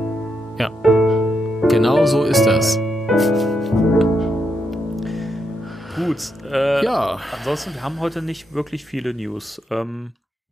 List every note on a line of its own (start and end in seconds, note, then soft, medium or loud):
0.00 0.79 A2 soft
0.00 0.80 A3 soft
0.00 0.81 C#4 soft
0.00 0.81 E4 soft
0.00 0.43 A4 soft
0.00 0.43 E5 soft
0.00 0.47 A5 medium
0.84 1.59 A2 soft
0.84 1.97 A4 medium
1.62 2.31 A3 soft
1.62 2.32 D4 soft
1.62 2.32 F4 soft
1.96 2.34 D5 medium
2.33 3.08 A2 soft
2.33 3.10 C#5 medium
3.09 3.91 G#3 soft
3.09 3.91 D4 soft
3.09 3.91 E4 soft
3.09 3.94 B4 soft
3.72 8.53 A1 soft
3.76 8.55 E2 soft
3.76 8.57 E3 soft
3.83 8.59 A3 soft
3.88 8.62 C#4 soft
3.88 8.63 E4 soft
3.94 8.65 A4 soft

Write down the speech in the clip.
Ja. Genau so ist das. Gut. Äh, ja. Ansonsten, wir haben heute nicht wirklich viele News. Ähm,